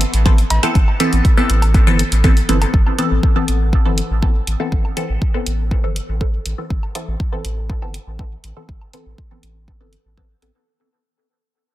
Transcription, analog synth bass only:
0.14 A1
0.50 A1
0.75 A1
1.13 A1
1.50 A1
1.87 G1
2.12 A1
2.49 G1
2.74 A1
3.11 A1
3.48 A1
3.86 G1
4.10 A1
4.47 A1
4.72 A1
5.09 A1
5.47 A1
5.84 G1
6.09 A1
6.46 A1
6.70 A1
7.08 A1
7.45 A1
7.82 G1
8.07 A1
8.44 A1
8.69 A1
9.06 A1
9.43 A1
9.81 G1
10.05 A1
10.42 A1

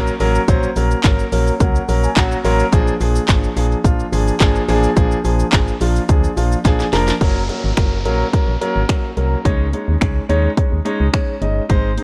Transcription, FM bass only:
Already playing: A#1
0.20 A1
0.48 A#1
0.76 A#1
1.04 G#1
1.32 A#1
1.60 C#2
1.89 A#1
2.16 A#1
2.44 A1
2.73 A#1
3.01 A#1
3.29 G#1
3.57 A#1
3.85 A#1
4.13 G#1
4.41 G#1
4.69 A1
4.97 A#1
5.25 A#1
5.53 G#1
5.81 A#1
6.09 D2
6.37 A#1
6.65 A#1
6.93 F1
7.21 F#1
7.64 G#1
7.77 F#1
8.05 A#1
8.48 A#1
8.76 G#1
9.17 C2
9.45 C#2
9.88 D#2
10.02 C#2
10.30 D#2
10.72 D#2
11.00 C#2
11.42 G1
11.70 G#1

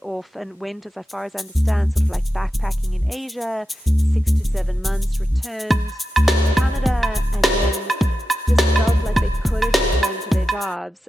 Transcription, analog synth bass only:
1.55 D2
1.96 D2
2.13 D1
2.53 D1
3.00 C2
3.86 D2
4.26 D2
4.43 D1
4.84 D1
5.30 C2
6.17 D2
6.57 D2
6.75 D1
7.15 D1
7.61 C2
8.47 D2
8.87 D2
9.05 D1
9.45 D1
9.91 C2

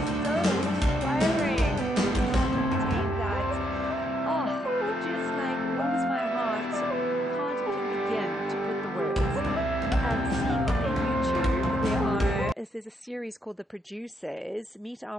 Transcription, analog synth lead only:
0.10 D4
0.47 C4
0.65 D4
1.02 C4
1.21 E4
1.61 D4
1.78 B3
2.18 B3
2.37 C4
2.96 G4
3.32 C5
3.50 D5
3.90 E5
4.46 D5
4.65 B4
4.81 A4
5.78 F5
6.16 E5
6.72 D5
6.90 B4
7.29 B4
7.66 G4
8.98 G4
9.35 D5
9.55 E5
9.91 G5
10.49 F5
10.66 D5
10.85 C5
12.00 G4
12.38 C5

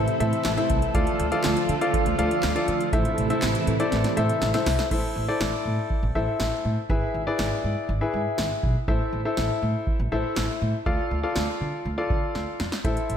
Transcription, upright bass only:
0.20 A2
0.45 A1
0.70 C2
0.95 D2
1.19 D2
1.44 D2
1.69 D3
2.06 D2
2.19 D2
2.43 D2
2.68 D3
2.93 A1
3.18 A1
3.42 A1
3.67 A2
3.92 A1
4.17 A2
4.42 A1
4.66 C2
4.91 A1
5.16 A1
5.41 A1
5.66 A2
6.03 A1
6.15 A1
6.40 A1
6.65 A2
6.90 G#1
7.14 G#1
7.39 G#1
7.64 G#2
7.89 G#1
8.14 G#2
8.38 G#1
8.63 B1
8.88 A1
9.13 A1
9.37 A1
9.62 A2
10.00 A1
10.12 A1
10.37 A1
10.61 A2
10.86 D2
11.11 D2
11.36 D2
11.61 D3
11.85 D2
12.10 D3
12.35 D2
12.60 F2
12.85 A1
13.09 A1

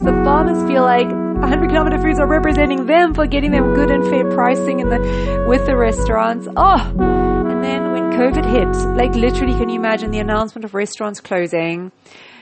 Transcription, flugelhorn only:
0.05 F#4
0.48 E4
1.35 F#4
2.22 F#4
3.53 B4
4.24 C#5
4.83 B4
5.26 C#5
5.97 B4
7.01 F#4
7.44 E4
8.31 F#4
9.18 F#4

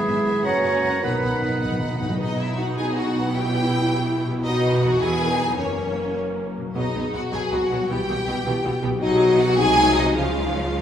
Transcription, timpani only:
1.04 B2
1.11 B2
1.19 B2
1.27 B2
1.34 B2
1.42 B2
1.50 B2
1.57 B2
1.64 B2
1.72 B2
1.80 B2
1.87 B2
1.95 B2
2.02 B2
2.10 B2

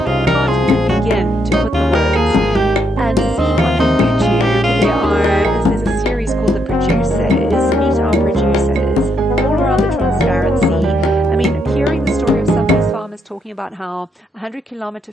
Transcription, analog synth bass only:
0.07 C2
0.69 A#1
1.73 D#2
2.35 G#1
3.38 D#2
4.00 A#1
5.04 D#2
5.45 A#1
5.65 G#1
6.69 F#1
7.31 D#2
8.35 C#2
8.96 G#1
10.00 F#1
10.63 D#2
11.66 C#2
12.28 G#1
12.69 G#1

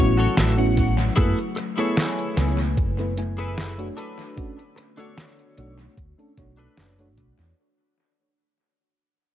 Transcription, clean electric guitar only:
Already playing: C#5
0.17 F#4 A4 C#5
0.37 E5
0.58 F#5
1.16 E4 G#4 A4 B4
1.56 muted clean electric guitar stroke
1.78 E4 G#4 A4 C#5
3.38 E4 G#4 A4 B4
3.96 D4 A4 B4
4.76 muted clean electric guitar stroke
4.97 D4 A4 C#5
6.57 D4 A4 B4

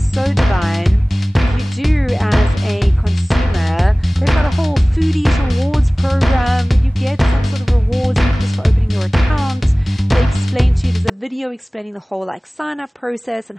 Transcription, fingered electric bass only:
0.13 G2
0.26 G2
0.37 G1
0.62 G2
0.86 G1
1.11 G2
1.35 G1
1.47 G1
1.59 G2
1.85 G1
2.08 G2
2.20 G2
2.33 G1
2.56 G2
2.82 F1
3.05 F2
3.31 F1
3.42 F1
3.55 F2
3.80 F1
4.03 F2
4.16 F2
4.28 F1
4.52 F2
4.76 F1
5.01 F2
5.25 F1
5.37 F1
5.49 F2
5.74 F1
5.98 F2
6.11 F2
6.22 F1
6.47 F2
6.71 G1
6.95 G2
7.20 G1
7.32 G1
7.43 G2
7.68 G1
7.92 G2
8.03 G2
8.17 G1
8.39 G2
8.65 G1
8.89 G2
9.14 G1
9.26 G1
9.38 G2
9.63 G1
9.87 G2
9.99 G2
10.11 G1
10.35 G2
10.60 F1
10.84 F2

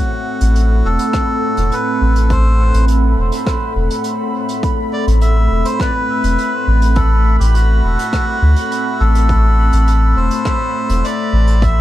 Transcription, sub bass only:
0.41 A1
0.85 E1
1.57 E1
2.01 A1
2.74 A1
3.18 E1
3.76 E1
5.07 A1
5.51 E1
6.24 E1
6.67 A1
7.40 A1
7.84 E1
8.42 D2
9.01 A1
9.73 A1
10.17 E1
10.89 E1
11.33 A1

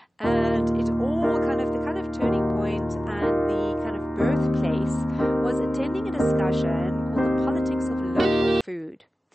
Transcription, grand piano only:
0.23 D#2 A#2 D#4 F4 G4 A#4
1.22 D#4 F4 G4 A#4
2.21 D#2 A#2 D#4 F4 F#4 A#4
2.29 G4
3.21 D#4 F4 G4 A#4
4.19 D#2 D#3 C4 D#4 G4 A#4
5.19 C4 D#4 G4 A#4
6.19 D#2 D#3 C4 D#4 G4 A#4
7.16 C4 D#4 G4 C5
8.16 D#2 A#2 D#4 F4 G4 A#4
8.42 D#4 F4 G4 A#4

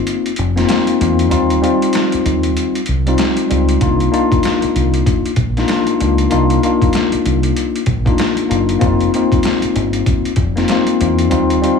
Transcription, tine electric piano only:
Already playing: A#3 C4 D#4 F4
0.56 A#3 C4 D#4 F4
0.68 A#3 C4 D#4 F4
1.01 A#3 C4 D#4 F4
1.29 G3 C4 D#4 F4
1.62 G3 C4 D#4 F4
3.06 G3 C4 D#4 F4
3.49 G3 C4 D#4 F4
3.81 A#3 D4 D#4 F4
4.12 A#3 D4 D#4 F4
5.57 A#3 D4 D#4 F4
5.68 A#3 D4 D#4 F4
5.99 A#3 D4 D#4 F4
6.30 A#3 D4 D#4 F4
6.63 A#3 D4 D#4 F4
8.05 A#3 D4 D#4 F4
8.49 A#3 D4 D#4 F4
8.79 A#3 C4 D#4 F4
9.14 A#3 C4 D#4 F4
10.56 A#3 C4 D#4 F4
10.68 A#3 C4 D#4 F4
11.01 A#3 C4 D#4 F4
11.30 G3 C4 D#4 F4
11.62 G3 C4 D#4 F4

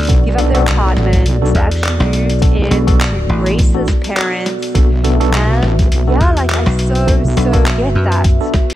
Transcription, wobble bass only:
0.09 B1
0.96 A1
1.25 B1
2.58 B1
4.75 B1
5.62 A1
5.92 B1
7.24 B1

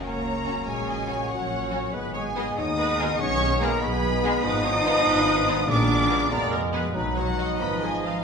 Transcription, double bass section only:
0.04 C#2
0.67 A#1
1.30 A#1
1.92 G#1
2.57 D#2
3.19 B1
3.82 B1
4.44 G#1
5.06 G#1
5.68 A#1
6.31 F1
6.95 B1
7.60 G#1

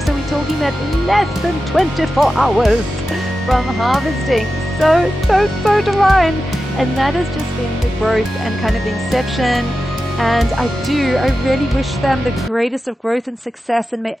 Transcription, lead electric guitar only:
0.07 F5
3.08 A#5
3.51 C6
3.95 A#5
5.23 F#5
8.25 G#5
8.68 A#5
9.11 G#5
9.54 D#5
10.41 F5

